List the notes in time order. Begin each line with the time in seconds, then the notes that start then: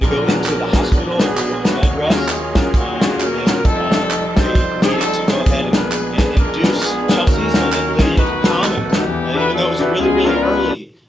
0.00 A#1 A#2 F#3 B3 D4 F4 G#4 A#4, kick, closed hi-hat, tambourine
0.27 B3 D4 F#4 G#4, snare, closed hi-hat, tambourine
0.46 D4 F4 A#4, clap, closed hi-hat, tambourine
0.72 B3 D4 F#4 G#4, kick, snare, closed hi-hat, tambourine
0.92 kick, closed hi-hat, tambourine
1.17 B3 D4 F#4 G#4, snare, closed hi-hat, tambourine
1.22 G#4
1.26 B3 D4 F#4 B4
1.37 clap, closed hi-hat, tambourine
1.63 A#3 B3 C#4 D4 F#4 B4, snare, closed hi-hat, tambourine
1.82 D#2 D#3 F#3 C#4 D#4 G#4 F5, kick, closed hi-hat, tambourine
2.09 C#4 F4 F#4 G#4 A#4, snare, closed hi-hat, tambourine
2.28 C#4 F4 G#4, clap, closed hi-hat, tambourine
2.55 C#4 F4 F#4 A#4, kick, snare, closed hi-hat, tambourine
2.74 A#3 C#4 F#4, kick, closed hi-hat, tambourine
3.00 C#4 F4 F#4 G#4, snare, closed hi-hat, tambourine
3.09 C#4 F4 F#4 G#4
3.19 C#4 F#4 A#4, clap, closed hi-hat, tambourine
3.45 C#4 F4 F#4 A#4, snare, closed hi-hat, tambourine
3.57 A#4
3.64 F1 F2 G3 C4 D#4 F4 A4 D5, kick, closed hi-hat, tambourine
3.91 D4 D#4 G4 A4, snare, closed hi-hat, tambourine
4.10 clap, closed hi-hat, tambourine
4.36 D4 D#4 G4 A4 C5, kick, snare, closed hi-hat, tambourine
4.55 kick, closed hi-hat, tambourine
4.82 C4 D4 D#4 G4 A4 C5, snare, closed hi-hat, tambourine
4.90 D4 D#4 G4 A4
5.01 clap, closed hi-hat, tambourine
5.27 B3 D4 D#4 G4 G#4 C5, snare, closed hi-hat, tambourine
5.46 A#1 A#2 G#3 B3 D4 G#4, kick, closed hi-hat, tambourine
5.72 B3 D4 G#4 A#4 B4, snare, closed hi-hat, tambourine
5.92 clap, closed hi-hat, tambourine
6.17 B3 D4 G#4 B4, kick, snare, closed hi-hat, tambourine
6.37 D4 F4 A#4, kick, closed hi-hat, tambourine
6.63 B3 D4 G#4 B4, snare, closed hi-hat, tambourine
6.73 B3 D4 G#4 A#4
6.82 B3 D4 G#4, clap, closed hi-hat, tambourine
7.08 B3 D4 G#4 A#4, snare, closed hi-hat, tambourine
7.27 D#2 D#3 F#3 C#4 F#4 A#4 F5, kick, closed hi-hat, tambourine
7.54 C#4 D#4 F4 F#4, snare, closed hi-hat, tambourine
7.72 clap, closed hi-hat, tambourine
7.99 C#4 D#4 F4 G#4, kick, snare, closed hi-hat, tambourine
8.17 B1 B2 D#3 A3 B3 D#4 F4 F#4 B4, kick, closed hi-hat, tambourine
8.23 F#4
8.44 B3 D#4 F#4 A4, snare, closed hi-hat, tambourine
8.53 B3 D#4 F#4 A4
8.63 D#4 F#4 A4, snare, clap, tambourine
8.77 mid tom
8.90 B3 D4 D#4 F#4 G4 A4, snare, tambourine
9.08 E2 E3
9.34 D4 E4 F#4 G4 A4 B4
9.54 D4 F#4 A4
9.79 D4 E4 F#4 G4 B4
9.99 C#2 C#3 B3 F4 G#4
10.25 D4 F4 G#4 A#4 B4 C#5
10.34 D4 F4 G#4 B4 D5
10.43 D4 F4 B4
10.70 D4 F4 G#4 B4 C#5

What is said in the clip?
to go into the hospital and be on bed rest. Um, and then uh, they needed to go ahead and, and induce Chelsea so that Lydia could come. And even though it was really, really early,